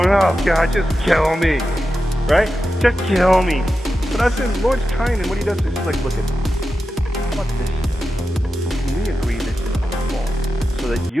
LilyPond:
<<
  \new Staff \with { instrumentName = "Ambient pad" } { \time 4/4 \key f \minor \tempo 4 = 173 << { bes'1~ | bes'1~ | bes'1 | aes'1~ |
aes'1~ | aes'1~ | aes'1 | c''1 | } \\ { <f' g'>1~ | <f' g'>1~ | <f' g'>1~ | <f' g'>1~ |
<f' g'>1~ | <f' g'>1~ | <f' g'>1~ | <f' g'>1 | } >> }
  \new Staff \with { instrumentName = "Synth stab" } { \time 4/4 \key f \minor r8 <aes c' f' g'>8 r2. | r8 <aes c' f' g'>16 r2. r16 | r8 <aes c' f' g'>8 r2. | r8 <aes c' f' g'>16 r2. r16 |
r8 <aes c' f' g'>8 r2. | r8 <aes c' f' g'>16 r2. r16 | r1 | r8 <aes c' f' g'>16 r2. r16 | }
  \new Staff \with { instrumentName = "Wobble bass" } { \clef bass \time 4/4 \key f \minor f,4 r2. | r2. r8 f,8~ | f,4 r2. | r2. r8 f,8~ |
f,4 r2. | r2. r8 f,8~ | f,4 r2. | r2. r8 f,8 | }
  \new Staff \with { instrumentName = "Detuned saw bass" } { \clef bass \time 4/4 \key f \minor r4 ees,,2~ ees,,8 r8 | f,,4 ees,,2~ ees,,8 r8 | r4 f,,4. r8 f,,4 | f,,4 ees,,2~ ees,,8 r8 |
r4 ees,,2~ ees,,8 r8 | f,,4 ees,,2~ ees,,8 r8 | r4 f,,2~ f,,8 f,,8 | f,,4 ees,,2~ ees,,8 r8 | }
  \new DrumStaff \with { instrumentName = "Drums" } \drummode { \time 4/4 <hh bd>16 ss16 <hh cymr>16 hh16 <hh sn>8 <hho cymr>8 hh8 <hh bd cymr sn>16 hh16 <hh sn>16 bd16 <hh cymr>16 <hh ss>16 | <hh bd>16 ss16 <hh cymr>16 hh16 <hh sn>8 <hh cymr ss>8 hh8 <hh bd cymr>16 hh16 <hh sn>8 <hh cymr>16 hh16 | <hh bd>16 ss16 <hh cymr>16 hh16 <hh sn>8 <hho cymr>16 hh16 hh8 <hh bd cymr sn>16 hh16 <hh sn>16 bd16 <hh cymr sn>16 <hh sn>16 | <cymc hh bd>16 ss16 <hh cymr>16 hh16 <hh sn>8 <hh cymr ss>8 hh8 <hh bd cymr>16 hh16 <hh sn>8 <hh cymr>16 hh16 |
<hh bd>16 ss16 <hh cymr>16 hh16 <hh sn>8 <hho cymr>8 hh8 <hh bd cymr sn>16 hh16 <hh sn>16 bd16 <hh cymr>16 <hh ss>16 | <hh bd>16 ss16 <hh cymr>16 hh16 <hh sn>8 <hh cymr ss>8 hh8 <hh bd cymr>16 hh16 <hh sn>8 <hh cymr>16 hh16 | <hh bd>16 ss16 <hh cymr>16 hh16 <hh sn>8 <hho cymr>8 hh8 <hh bd cymr sn>16 hh16 <hh sn>16 bd16 <hh cymr>16 <hh ss>16 | <hh bd>16 ss16 <hh cymr>16 hh16 <hh sn>8 <hh cymr ss>8 hh8 <hh bd cymr>16 hh16 <hh sn>8 <hh cymr>16 hh16 | }
>>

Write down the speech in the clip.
oh God, just kill me. Right? Just kill me. But I've seen the Lord's kind, and what He does is He's like, look at, how about this thing? Can we agree this is awful? So that you